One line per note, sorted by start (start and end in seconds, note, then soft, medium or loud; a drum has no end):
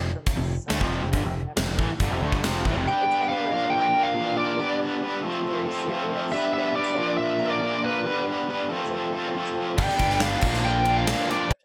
0.00 0.14 F1 medium
0.00 0.11 F2 medium
0.00 0.11 C3 medium
0.26 kick loud
0.26 closed hi-hat medium
0.37 0.58 F1 medium
0.37 0.55 F2 medium
0.37 0.55 C3 medium
0.69 0.80 D2 medium
0.69 0.80 D3 medium
0.69 0.80 A3 loud
0.69 snare loud
0.69 closed hi-hat medium
0.81 1.01 F1 loud
0.81 1.01 F2 medium
0.81 1.01 C3 loud
0.81 1.03 F3 loud
0.81 kick loud
1.02 1.13 F1 medium
1.02 1.13 F2 medium
1.02 1.13 C3 medium
1.13 1.23 G1 loud
1.13 1.24 G2 medium
1.13 1.24 D3 medium
1.13 kick loud
1.13 closed hi-hat medium
1.25 1.45 F1 medium
1.25 1.42 F2 medium
1.25 1.42 C3 medium
1.57 1.67 F1 medium
1.57 1.67 F2 medium
1.57 1.68 C3 medium
1.57 snare loud
1.57 closed hi-hat medium
1.68 1.78 F1 medium
1.68 1.79 F2 medium
1.68 1.79 C3 medium
1.78 1.89 A1 medium
1.78 1.89 A2 medium
1.78 1.89 E3 medium
1.78 kick loud
2.00 2.10 G1 medium
2.00 2.11 G2 medium
2.00 2.11 D3 loud
2.00 kick loud
2.00 closed hi-hat medium
2.11 2.21 F1 loud
2.11 2.22 F2 loud
2.11 2.22 C3 medium
2.21 2.32 D2 medium
2.21 2.32 D3 loud
2.21 2.33 A3 loud
2.32 2.42 G1 medium
2.32 2.43 G2 medium
2.32 2.44 D3 loud
2.32 kick loud
2.43 2.63 F1 medium
2.43 2.65 F2 medium
2.43 2.65 C3 medium
2.43 2.65 F3 medium
2.43 snare loud
2.43 closed hi-hat medium
2.65 2.75 A1 medium
2.65 2.76 A2 medium
2.65 2.77 E3 medium
2.65 kick medium
2.75 2.86 F1 medium
2.75 2.87 F2 medium
2.75 2.87 C3 medium
2.87 3.29 G3 medium
2.87 3.31 B3 medium
2.87 3.30 D4 medium
2.87 3.32 B4 loud
2.87 3.32 G5 loud
3.28 3.50 G3 medium
3.28 3.51 B3 medium
3.28 3.51 D4 medium
3.28 3.74 F5 loud
3.33 3.51 B4 medium
3.51 4.13 A#2 medium
3.51 4.14 F3 medium
3.51 3.96 A#3 medium
3.51 3.95 D4 medium
3.51 3.94 F4 medium
3.51 3.93 A#4 medium
3.70 4.05 G5 medium
3.94 4.14 A#3 medium
3.94 4.15 D4 medium
3.94 4.15 F4 medium
3.94 4.16 A#4 medium
4.03 4.37 F5 loud
4.14 4.57 A#2 medium
4.14 4.58 F3 medium
4.14 4.57 A#3 medium
4.14 4.58 D4 medium
4.14 4.58 F4 loud
4.14 4.59 A#4 loud
4.37 4.78 D5 medium
4.58 5.00 G3 medium
4.58 5.03 B3 medium
4.58 5.02 D4 loud
4.58 5.03 B4 loud
5.02 5.23 G3 medium
5.02 5.23 B3 medium
5.02 5.23 D4 medium
5.02 5.22 B4 medium
5.22 5.86 F3 medium
5.22 5.88 A3 medium
5.22 5.67 C4 medium
5.22 5.66 F4 medium
5.22 5.64 A4 medium
5.65 5.88 C4 medium
5.65 5.89 F4 medium
5.65 5.90 A4 medium
5.88 6.31 F3 medium
5.88 6.31 A3 medium
5.88 6.31 C4 medium
5.88 6.32 F4 loud
5.88 6.32 A4 loud
6.31 6.73 G3 medium
6.31 6.75 B3 medium
6.31 6.74 D4 medium
6.31 6.75 B4 loud
6.31 6.52 E5 loud
6.54 6.74 E5 loud
6.74 6.95 G3 medium
6.74 6.96 B3 medium
6.74 6.96 D4 medium
6.74 6.96 B4 medium
6.74 7.17 D5 loud
6.96 7.60 A#2 medium
6.96 7.60 F3 medium
6.96 7.41 A#3 medium
6.96 7.40 D4 medium
6.96 7.39 F4 medium
6.96 7.39 A#4 medium
7.17 7.50 E5 medium
7.40 7.61 A#3 medium
7.40 7.61 D4 medium
7.40 7.62 F4 medium
7.40 7.62 A#4 medium
7.50 7.84 D5 loud
7.61 8.04 A#2 loud
7.61 8.04 F3 medium
7.61 8.04 A#3 loud
7.61 8.04 D4 medium
7.61 8.05 F4 medium
7.61 8.05 A#4 loud
7.84 8.24 B4 medium
8.04 8.47 G3 medium
8.04 8.48 B3 medium
8.04 8.48 D4 medium
8.04 8.50 B4 loud
8.48 8.69 G3 medium
8.48 8.70 B3 medium
8.48 8.69 D4 medium
8.48 8.69 B4 medium
8.69 9.33 F3 medium
8.69 9.34 A3 medium
8.69 9.14 C4 medium
8.69 9.13 F4 medium
8.69 9.11 A4 medium
9.13 9.35 C4 medium
9.13 9.36 F4 medium
9.13 9.36 A4 medium
9.34 9.77 F3 medium
9.34 9.76 A3 medium
9.34 9.77 C4 medium
9.34 9.77 F4 loud
9.34 9.78 A4 medium
9.76 9.87 G1 loud
9.76 10.21 G2 loud
9.76 10.20 D3 loud
9.76 10.19 G3 medium
9.76 10.21 B3 medium
9.76 10.20 D4 loud
9.76 10.41 D4 medium
9.76 10.42 G4 medium
9.76 10.42 B4 medium
9.76 10.22 B4 loud
9.76 10.41 D5 medium
9.76 10.19 G5 medium
9.76 kick loud
9.76 crash medium
9.89 snare soft
9.99 10.35 G1 medium
9.99 10.22 B3 medium
9.99 10.23 D4 medium
9.99 kick medium
9.99 ride medium
10.04 10.21 G3 medium
10.10 snare soft
10.20 10.42 D3 medium
10.20 10.41 G3 medium
10.20 10.41 B3 medium
10.20 10.41 D4 medium
10.20 10.40 B4 medium
10.20 10.66 F5 loud
10.20 snare loud
10.20 ride medium
10.40 11.12 A#1 loud
10.40 11.03 A#2 medium
10.40 11.04 F3 medium
10.40 10.85 A#3 medium
10.40 10.84 D4 medium
10.40 11.46 D4 medium
10.40 10.84 F4 medium
10.40 11.49 F4 medium
10.40 10.82 A#4 medium
10.40 11.50 A#4 medium
10.40 11.46 D5 medium
10.40 kick loud
10.40 crash medium
10.46 11.08 D3 medium
10.54 snare soft
10.65 10.98 G5 loud
10.84 11.05 A#3 medium
10.84 11.05 D4 medium
10.84 11.06 F4 medium
10.84 11.06 A#4 medium
10.84 ride medium
10.91 11.08 F3 medium
10.98 11.30 F5 loud
11.05 11.48 A#2 loud
11.05 11.48 F3 loud
11.05 11.47 A#3 loud
11.05 11.47 D4 medium
11.05 11.49 F4 loud
11.05 11.49 A#4 medium
11.05 snare loud
11.05 ride loud
11.10 11.50 D3 loud
11.10 11.51 F3 loud
11.10 11.51 A#3 loud
11.10 11.52 D4 loud
11.30 11.52 D5 medium
11.30 ride medium
11.47 11.53 G3 medium
11.47 11.53 B3 medium
11.47 11.53 D4 medium
11.47 11.53 G4 medium
11.47 11.53 B4 medium
11.47 11.53 D5 medium